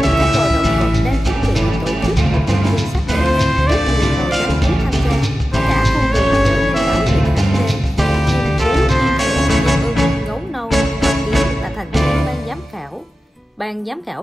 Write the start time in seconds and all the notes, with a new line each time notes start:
0.03 C#2 E3 C#4 G4 E5, snare, ride bell, shekere
0.07 E4
0.19 A3 C#4 G4, snare, ride bell, claves, shekere
0.33 D3, ride bell, shekere
0.50 kick, snare, shekere
0.63 A1 D3 E3 G3 A3 C#4 E4 G4, open hi-hat, claves, shekere
0.81 ride bell, shekere
0.94 E3, ride bell, shekere
1.11 A1, snare, claves, shekere
1.25 E3 A3 C#4 G4, kick, snare, ride bell, shekere
1.42 G1, snare, shekere
1.55 D3 E3 G3 A3 C#4 E4 G4, ride bell, claves, shekere
1.72 E3, shekere
1.86 A3 C#4 G4, ride bell, shekere
2.02 A1 F3, snare, ride bell, shekere
2.17 D2 C3 F3 A3 C4 F4, kick, snare, ride bell, claves, shekere
2.32 F3 A3 C4 E4, shekere
2.47 G2 F3 A3 C4 F4, snare, ride bell, shekere
2.63 F3 A3 C4 E4, snare, claves, shekere
2.77 D3, ride bell, shekere
2.95 kick, snare, shekere
3.07 D2 D3 F3 A3 C4 E4 F4 C5, open hi-hat, claves, shekere
3.26 snare, ride bell, shekere
3.38 E4, ride bell, shekere
3.56 D2, claves, shekere
3.67 F3 A3 C4 D4 F4 D5, kick, snare, ride bell
3.72 shekere
3.86 C2, snare, ride bell, shekere
4.00 D3 F3 A3 C4 E4 F4, ride bell, claves, shekere
4.17 E3, shekere
4.30 F3 A3 C4 F4 F5, ride bell, shekere
4.47 D2 F3 A3 C4 E4, snare, shekere
4.61 A1 C#3 E3 A3 C#4 G4, kick, ride bell, claves, shekere
4.79 shekere
4.92 C#2 E3 A3 C#4 G4, snare, ride bell, shekere
5.09 snare, ride bell, claves, shekere
5.22 D3, ride bell, shekere
5.40 kick, shekere
5.53 A1 C#3 D3 E3 G3 A3 C4 C#4 E4 G4 C5, open hi-hat, claves, shekere
5.71 snare, ride bell, shekere
5.83 E3, ride bell, shekere
6.02 A1, claves, shekere
6.10 A3 C#4 C#5
6.15 E3 A3 G4, muted clean electric guitar stroke, kick, ride bell, shekere
6.32 G1, snare, shekere
6.45 D3 G3 A3 C#4 E4, ride bell, claves, shekere
6.62 E3, shekere
6.73 E3 A3 C4 C#4 E4 G4 E5, shekere
6.77 ride bell
6.92 A1 F3, snare, ride bell, shekere
7.06 D2 C3 A3 C4 F4, kick, ride bell, claves, shekere
7.23 F3 A3 C4 E4, shekere
7.36 G2 A3 C4 F4, snare, ride bell, shekere
7.53 F3 A3 C4 F4, snare, claves, shekere
7.67 D3, snare, ride bell, shekere
7.84 kick, snare, shekere
7.97 D2 D3 F3 G3 A3 C4 E4 F4 G4, open hi-hat, claves, shekere
8.14 ride bell, shekere
8.27 E3, ride bell, shekere
8.45 D2, claves, shekere
8.58 F3 A3 C4 F4 A4, kick, snare, ride bell, shekere
8.74 C2, snare, ride bell, shekere
8.88 D3 F3 A3 C4 F4 C5, ride bell, claves, shekere
9.06 E3, shekere
9.19 A3 C4 C#4 F4 C#5, ride bell, shekere
9.35 D2 F3 A3 C4 E4, snare, shekere
9.49 A1 A2 C#3 E3 A3 C#4 E4 C#5, kick, snare, claves, shekere
9.65 A1 A2 C#3 E3 A3 C#4 E4 C#5, kick, snare, claves, shekere
9.96 A1 A2 C#3 E3 A3 C#4 E4 C#5, kick, snare, claves, shekere
10.70 A1 A2 C#3 E3 A3 C#4 E4 C#5, kick, snare, claves, shekere
11.01 A1 A2 C#3 E3 A3 C#4 E4 C#5, kick, snare, claves, shekere
11.05 A3
11.32 A1 A2 C#3 E3 A3 C#4 E4 C#5, kick, snare, claves, shekere
11.93 D2 D3 F3 A3 C4 D4 E4 F4 D5, kick, snare, open hi-hat, claves, shekere